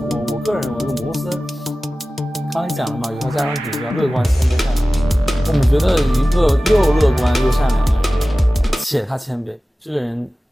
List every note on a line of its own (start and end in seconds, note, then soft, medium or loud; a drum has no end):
0.00 3.86 D3 medium
0.00 3.86 A3 medium
0.00 3.90 A3 medium
0.00 3.86 D4 medium
0.00 3.90 A4 medium
0.00 1.48 D5 medium
0.00 3.90 D5 medium
0.00 1.84 D6 medium
0.11 0.17 D3 medium
0.11 closed hi-hat medium
0.28 0.44 D3 medium
0.28 closed hi-hat medium
0.28 cabasa medium
0.45 closed hi-hat medium
0.63 0.69 D3 medium
0.63 closed hi-hat medium
0.63 cabasa medium
0.80 0.96 D3 medium
0.80 closed hi-hat medium
0.89 cabasa soft
0.97 closed hi-hat medium
0.97 cabasa medium
1.14 1.21 D3 medium
1.14 closed hi-hat medium
1.32 1.48 D3 medium
1.32 closed hi-hat medium
1.32 cabasa medium
1.49 3.90 G5 medium
1.49 closed hi-hat medium
1.66 1.73 D3 medium
1.66 closed hi-hat loud
1.66 cabasa medium
1.82 1.99 D3 medium
1.82 3.92 G5 medium
1.82 closed hi-hat medium
2.01 closed hi-hat medium
2.01 cabasa medium
2.18 2.24 D3 medium
2.18 closed hi-hat medium
2.35 2.51 D3 medium
2.35 closed hi-hat loud
2.35 cabasa medium
2.52 closed hi-hat medium
2.70 2.76 D3 medium
2.70 closed hi-hat medium
2.70 cabasa medium
2.87 3.03 D3 medium
2.87 closed hi-hat medium
2.87 noise sweep medium
3.04 closed hi-hat loud
3.04 cabasa medium
3.21 3.28 D3 medium
3.21 closed hi-hat medium
3.39 3.55 D3 medium
3.39 closed hi-hat medium
3.39 cabasa medium
3.56 closed hi-hat medium
3.64 cabasa soft
3.73 3.84 D3 medium
3.73 closed hi-hat loud
3.73 cabasa medium
3.90 high tom medium
3.99 high tom medium
4.16 mid tom medium
4.25 4.58 D2 loud
4.25 8.84 D3 medium
4.25 8.84 A3 medium
4.25 8.84 D4 medium
4.25 8.84 D5 medium
4.25 kick loud
4.25 closed hi-hat medium
4.25 crash loud
4.42 kick medium
4.42 snare medium
4.42 closed hi-hat loud
4.42 closed hi-hat medium
4.42 cabasa medium
4.51 snare soft
4.59 5.10 D#1 loud
4.59 snare loud
4.59 closed hi-hat medium
4.69 snare soft
4.76 closed hi-hat medium
4.76 open hi-hat medium
4.76 cabasa medium
4.94 closed hi-hat medium
4.94 closed hi-hat loud
5.11 5.44 F1 loud
5.11 kick loud
5.11 closed hi-hat medium
5.11 closed hi-hat loud
5.11 cabasa medium
5.28 snare loud
5.28 closed hi-hat loud
5.28 closed hi-hat medium
5.37 snare soft
5.45 5.96 A1 loud
5.45 closed hi-hat medium
5.45 open hi-hat medium
5.45 cabasa medium
5.54 snare soft
5.63 kick loud
5.63 closed hi-hat medium
5.80 kick medium
5.80 closed hi-hat medium
5.80 closed hi-hat loud
5.80 cabasa medium
5.88 snare soft
5.88 closed hi-hat soft
5.97 6.48 D#1 medium
5.97 snare loud
5.97 closed hi-hat loud
5.97 closed hi-hat medium
6.06 snare medium
6.14 closed hi-hat medium
6.14 open hi-hat medium
6.14 cabasa medium
6.23 closed hi-hat soft
6.32 closed hi-hat medium
6.49 kick loud
6.49 closed hi-hat loud
6.49 closed hi-hat medium
6.49 cabasa medium
6.66 6.99 F1 medium
6.66 snare loud
6.66 closed hi-hat medium
6.74 snare medium
6.74 snare soft
6.74 cabasa soft
6.83 closed hi-hat medium
6.83 open hi-hat medium
6.83 cabasa medium
7.00 7.34 D2 medium
7.00 kick loud
7.00 closed hi-hat medium
7.18 kick medium
7.18 snare medium
7.18 closed hi-hat medium
7.18 cabasa medium
7.27 snare soft
7.35 7.85 D#1 loud
7.35 snare loud
7.35 closed hi-hat medium
7.43 snare soft
7.52 closed hi-hat medium
7.52 open hi-hat medium
7.52 cabasa medium
7.70 closed hi-hat medium
7.87 8.20 F1 loud
7.87 kick loud
7.87 closed hi-hat medium
7.87 cabasa medium
8.03 snare loud
8.03 closed hi-hat medium
8.13 snare soft
8.21 8.72 A1 loud
8.21 snare loud
8.21 closed hi-hat medium
8.21 open hi-hat medium
8.21 cabasa medium
8.30 snare soft
8.38 kick loud
8.38 closed hi-hat medium
8.56 kick medium
8.56 closed hi-hat medium
8.56 cabasa medium
8.64 snare soft
8.64 closed hi-hat soft
8.73 snare loud
8.73 closed hi-hat medium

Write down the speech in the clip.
我我个人认为，我们公司刚才讲了嘛，有套价值观体系，叫乐观、谦卑、善良。我们觉得一个又乐观又善良的人，且他谦卑，这个人